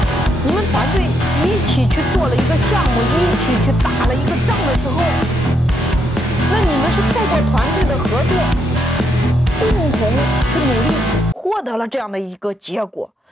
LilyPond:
<<
  \new Staff \with { instrumentName = "Overdriven electric guitar" } { \clef bass \time 4/4 \key b \phrygian \tempo 4 = 127 <e, b, e>8 <e, b,>8 <e, b,>8 <e, b, e>8 <e, b,>8 <e, b, e>8 <e, b,>8 <e, b,>8 | <e, b, e>8 <e, b,>8 <e, b,>8 <e, b, e>8 <b, fis b>8 <b, fis b>8 <a, e a>8 <a, e>8 | <e, b, e>8 <e, b,>8 <e, b,>8 <e, b, e>8 <e, b,>8 <e, b, e>8 <e, b,>8 <e, b,>8 | <e, b, e>8 <e, b,>8 <e, b,>8 <e, b, e>8 <a, e a>8 <a, e a>8 <d a d'>8 <d a>8 |
<e, b, e>8 <e, b,>8 <e, b,>8 <e, b, e>8 <e, b,>8 <e, b, e>8 <e, b,>8 <e, b,>8 | <e, b, e>8 <e, b,>8 <e, b,>8 <e, b, e>8 <b, fis b>8 <b, fis b>8 <a, e a>8 <a, e>8 | }
  \new Staff \with { instrumentName = "Fingered electric bass" } { \clef bass \time 4/4 \key b \phrygian e,,8 e,,8 e,,8 a,,8 e,8 e,,8 e,,8 e,,8 | e,,8 e,,8 e,,8 c,8 b,,8 gis,,8 a,,8 a,,8 | e,,8 e,,8 e,,8 a,,8 e,8 e,,8 e,,8 e,,8 | e,,8 e,,8 e,,8 e,,8 a,,8 c,8 d,8 d,8 |
e,,8 e,,8 e,,8 a,,8 e,8 e,,8 e,,8 e,,8 | e,,8 e,,8 e,,8 c,8 b,,8 g,,8 a,,8 a,,8 | }
  \new DrumStaff \with { instrumentName = "Drums" } \drummode { \time 4/4 <hho bd>8 bd8 <hho sn>4 <hho bd>4 <hho sn>4 | <hho bd>8 bd8 <hho sn>4 <hho bd>4 <hho sn>4 | <hho bd>8 bd8 <hho sn>4 <hho bd>4 <hho sn>4 | <hho bd>8 bd8 <hho sn>4 <hho bd>4 <hho sn>4 |
<hho bd>8 bd8 <hho sn>4 <hho bd>4 <hho sn>4 | <hho bd>8 bd8 <hho sn>4 <hho bd>4 <hho sn>4 | }
>>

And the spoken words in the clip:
你们团队一起去做了一个项目，一起去打了一个仗的时候，那你们是透过团队的合作，共同去努力，获得了这样的一个结果。